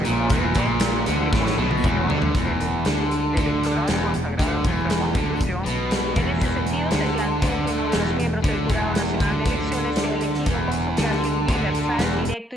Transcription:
Already playing: tonewheel organ G#4 B4 E5
0.05 picked electric bass A#1, overdriven electric guitar A#2, closed hi-hat
0.30 picked electric bass E1, overdriven electric guitar E2, kick, closed hi-hat
0.55 picked electric bass A#1, overdriven electric guitar A#2, kick, closed hi-hat
0.80 snare, closed hi-hat
1.06 picked electric bass D2, overdriven electric guitar D3, closed hi-hat
1.33 picked electric bass A1, overdriven electric guitar A2, kick, snare
1.47 snare
1.58 picked electric bass B1, overdriven electric guitar B2
1.71 high tom
1.84 picked electric bass E1, overdriven electric guitar E2, kick, mid tom
2.09 picked electric bass D2, overdriven electric guitar D3, floor tom
2.22 floor tom
2.35 picked electric bass E1, overdriven electric guitar E2, kick, closed hi-hat
2.61 closed hi-hat
2.85 picked electric bass D2, overdriven electric guitar D3, snare, closed hi-hat
3.11 closed hi-hat
3.37 picked electric bass D2, overdriven electric guitar D3, kick, closed hi-hat
3.63 snare, closed hi-hat
3.88 picked electric bass E1, overdriven electric guitar E2, snare, closed hi-hat
4.14 picked electric bass E1, overdriven electric guitar E2, closed hi-hat
4.39 picked electric bass D2, overdriven electric guitar D3, kick, closed hi-hat
4.64 picked electric bass E1, overdriven electric guitar E2, kick, closed hi-hat
4.90 snare, closed hi-hat
5.15 picked electric bass D2, overdriven electric guitar D3, kick, closed hi-hat
5.41 picked electric bass E1, overdriven electric guitar E2, kick, closed hi-hat
5.65 picked electric bass B1, overdriven electric guitar B2, closed hi-hat
5.91 snare, closed hi-hat
6.16 picked electric bass E1, overdriven electric guitar E2, kick, closed hi-hat
6.40 picked electric bass E1, overdriven electric guitar E2, kick, closed hi-hat
6.67 closed hi-hat
6.91 picked electric bass D2, overdriven electric guitar D3, snare, closed hi-hat
7.05 snare
7.18 closed hi-hat
7.42 picked electric bass D2, overdriven electric guitar D3, kick, closed hi-hat
7.67 closed hi-hat
7.92 picked electric bass E1, overdriven electric guitar E2, snare, closed hi-hat
8.18 picked electric bass E1, overdriven electric guitar E2, closed hi-hat
8.44 picked electric bass D2, overdriven electric guitar D3, kick, closed hi-hat
8.68 picked electric bass E1, overdriven electric guitar E2, kick, closed hi-hat
8.95 snare, closed hi-hat
9.20 picked electric bass D2, overdriven electric guitar D3, kick, closed hi-hat
9.45 picked electric bass D2, overdriven electric guitar D3, kick, closed hi-hat
9.72 snare, closed hi-hat
9.96 snare, closed hi-hat
10.21 closed hi-hat
10.34 snare
10.46 picked electric bass E1, overdriven electric guitar E2, kick, closed hi-hat
10.72 closed hi-hat
10.97 picked electric bass D2, overdriven electric guitar D3, snare, closed hi-hat
11.12 snare
11.24 closed hi-hat
11.48 picked electric bass D2, overdriven electric guitar D3, kick, closed hi-hat
11.75 closed hi-hat
11.98 picked electric bass E1, overdriven electric guitar E2, snare, closed hi-hat
12.23 picked electric bass E1, overdriven electric guitar E2, closed hi-hat

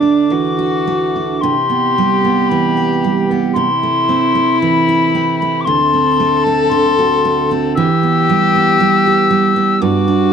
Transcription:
Already playing: steel-string acoustic guitar D2 A3, cello D4, tin whistle D6
0.02 steel-string acoustic guitar D4
0.30 steel-string acoustic guitar E3, cello F#4
0.59 steel-string acoustic guitar F#4
0.87 steel-string acoustic guitar A3
1.16 steel-string acoustic guitar D4
1.41 steel-string acoustic guitar C3, cello G4, tin whistle C6
1.70 steel-string acoustic guitar B3
1.98 steel-string acoustic guitar G3
2.24 steel-string acoustic guitar B3
2.48 steel-string acoustic guitar E3, tin whistle B5
2.77 steel-string acoustic guitar G4
3.04 steel-string acoustic guitar G3
3.31 steel-string acoustic guitar B3
3.53 steel-string acoustic guitar C3, cello E4, tin whistle C6
3.83 steel-string acoustic guitar A3
4.09 steel-string acoustic guitar C4
4.35 steel-string acoustic guitar A3
4.59 steel-string acoustic guitar E3, tin whistle B5
4.89 steel-string acoustic guitar E4
5.15 steel-string acoustic guitar C4
5.38 steel-string acoustic guitar A3, tin whistle B5
5.60 tin whistle D6
5.65 steel-string acoustic guitar D2, cello A4, tin whistle C6
5.94 steel-string acoustic guitar C4
6.20 steel-string acoustic guitar A3
6.44 steel-string acoustic guitar C4, tin whistle A5
6.69 steel-string acoustic guitar D3, tin whistle C6
6.99 steel-string acoustic guitar F#4
7.25 steel-string acoustic guitar A3
7.51 steel-string acoustic guitar C4
7.75 steel-string acoustic guitar E3, cello G4, tin whistle E6
8.03 steel-string acoustic guitar B3
8.29 steel-string acoustic guitar G3
8.55 steel-string acoustic guitar B3
8.80 steel-string acoustic guitar G3
9.06 steel-string acoustic guitar G4
9.30 steel-string acoustic guitar G3
9.56 steel-string acoustic guitar B3
9.81 steel-string acoustic guitar G2, cello F#4, tin whistle D6
10.08 steel-string acoustic guitar D4

